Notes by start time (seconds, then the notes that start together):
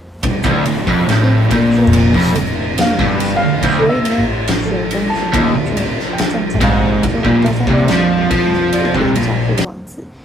0.23 kick, ride
0.44 D1 D2, kick
0.66 D1 D2, ride
0.87 F1 F2, kick
1.07 A1 A2, snare, ride
1.49 A#1 A#2, kick, ride
1.74 snare
1.93 ride
2.13 F1 F2, kick
2.34 D1 D2, ride
2.78 snare, ride
2.98 G1 G2, kick
3.20 ride
3.42 D1 D2
3.62 D1 D2, kick, ride
4.05 ride
4.47 snare, ride
4.91 ride
5.14 snare
5.33 D#1 D#2, kick, ride
5.55 D1 D2
5.77 ride
5.99 snare
6.18 snare, ride
6.61 G#1 G#2, kick, ride
7.03 kick, ride
7.24 A#1 A#2, kick
7.46 A#1 A#2, ride
7.67 C2 C3, kick
7.88 F2 F3, snare, ride
8.31 F2 F3, kick, ride
8.53 snare
8.72 ride
8.95 C2 C3, kick
9.15 A#1 A#2, ride
9.57 snare, ride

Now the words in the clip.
王子还依依旧还是昏迷不醒，所以呢，雪儿公主呢就站在就待在那里，然后一边照顾王子。